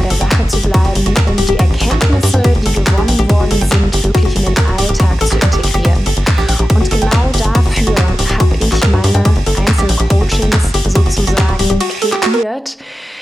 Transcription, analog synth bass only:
0.10 0.18 G1 loud
0.21 0.29 G1 loud
0.42 0.50 G1 medium
0.53 0.60 G1 loud
0.63 0.71 G1 medium
0.85 0.92 G1 medium
0.95 1.03 G1 loud
1.06 1.14 G1 medium
1.27 1.35 D1 medium
1.38 1.46 D1 loud
1.49 1.56 D1 medium
1.70 1.78 A1 medium
1.81 1.88 A1 loud
1.91 1.99 A1 loud
2.12 2.20 G2 medium
2.23 2.31 G2 loud
2.34 2.41 G2 medium
2.55 2.63 G1 medium
2.66 2.73 G1 loud
2.76 2.84 G1 loud
2.98 3.05 A#1 medium
3.08 3.16 A#1 loud
3.19 3.26 A#1 loud
3.40 3.48 G1 medium
3.51 3.58 G1 loud
3.61 3.69 G1 medium
3.83 3.90 G1 medium
3.93 4.01 G1 loud
4.04 4.12 G1 medium
4.25 4.33 G1 medium
4.36 4.43 G1 loud
4.46 4.54 G1 medium
4.68 4.75 D1 medium
4.78 4.86 D1 loud
4.89 4.97 D1 loud
5.10 5.18 A1 medium
5.21 5.29 A1 loud
5.32 5.39 A1 loud
5.53 5.61 G1 medium
5.63 5.71 G1 loud
5.74 5.82 G1 medium
5.95 6.03 G1 medium
6.06 6.14 G1 loud
6.17 6.24 G1 medium
6.38 6.46 A#1 medium
6.49 6.56 A#1 loud
6.59 6.67 A#1 loud
6.81 6.88 G1 medium
6.91 6.99 G1 loud
7.02 7.09 G1 medium
7.23 7.31 G1 medium
7.34 7.41 G1 loud
7.44 7.52 G1 loud
7.66 7.73 G1 medium
7.76 7.84 G1 loud
7.87 7.95 G1 medium
8.08 8.16 D1 medium
8.19 8.26 D1 loud
8.29 8.37 D1 medium
8.51 8.58 A1 medium
8.61 8.69 A1 loud
8.72 8.80 A1 loud
8.93 9.01 G2 medium
9.04 9.12 G2 loud
9.15 9.22 G2 medium
9.36 9.43 G1 medium
9.46 9.54 G1 loud
9.57 9.65 G1 medium
9.78 9.86 A#1 medium
9.89 9.97 A#1 loud
10.00 10.07 A#1 loud
10.21 10.29 G1 medium
10.32 10.39 G1 loud
10.42 10.50 G1 loud
10.63 10.71 G1 medium
10.74 10.82 G1 loud
10.85 10.92 G1 loud
11.06 11.14 G1 medium
11.17 11.24 G1 loud
11.27 11.35 G1 medium
11.49 11.56 D1 medium
11.59 11.67 D1 loud
11.70 11.78 D1 medium

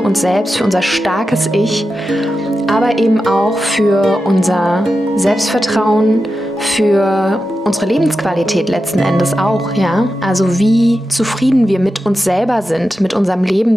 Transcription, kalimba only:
0.00 0.64 G#3 medium
0.00 0.15 E4 medium
0.00 0.15 C#5 soft
0.15 0.74 G#5 soft
0.36 0.75 C#5 medium
0.75 1.31 A#5 soft
0.93 1.31 E4 medium
1.13 1.30 D#5 soft
1.31 1.63 D#3 medium
1.31 1.91 D#5 medium
1.51 1.90 C#5 medium
1.69 2.01 G#3 medium
1.69 2.29 G#4 soft
1.90 2.29 E5 medium
2.08 2.46 C#4 medium
2.28 2.85 A#5 soft
2.46 3.75 C#4 medium
2.46 3.06 C#5 medium
2.68 3.06 E5 soft
2.85 3.25 A#4 medium
3.07 3.46 E5 soft
3.26 3.86 C#6 soft
3.47 3.87 E5 medium
3.86 4.45 D#5 soft
4.04 4.45 A#4 medium
4.26 4.43 G#5 soft
4.44 4.79 G#3 medium
4.44 5.08 G#5 medium
4.66 5.08 E5 medium
4.85 5.20 C#4 medium
4.85 5.50 C#5 soft
5.07 5.50 A#5 soft
5.26 5.68 G#3 medium
5.49 6.13 E5 soft
5.69 7.16 G#3 medium
5.69 6.37 G#4 medium
5.92 6.36 C#5 soft
6.14 6.58 E4 medium
6.37 6.81 C#5 soft
6.57 7.28 G#5 soft
6.82 7.28 C#5 medium
7.28 7.98 A#5 soft
7.50 7.98 E4 medium
7.75 7.95 D#5 soft
7.96 8.38 D#3 medium
7.96 8.73 D#5 medium
8.22 8.73 C#5 medium
8.45 8.88 G#3 medium
8.45 9.25 G#4 medium
8.73 9.25 E5 soft
8.96 12.13 C#3 medium
8.96 12.16 C#4 medium
8.96 12.20 C#5 medium
9.04 12.24 C#6 medium

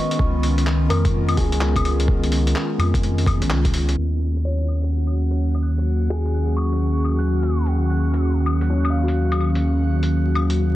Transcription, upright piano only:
0.00 0.42 B4 medium
0.00 3.99 C#5 medium
0.00 0.58 D#5 medium
0.89 1.60 A#4 medium
1.37 2.08 G#4 medium
4.45 5.15 C#5 medium
6.10 6.80 G#4 medium
8.70 9.40 C#4 soft
8.90 9.56 F5 medium
9.03 9.69 F#4 soft

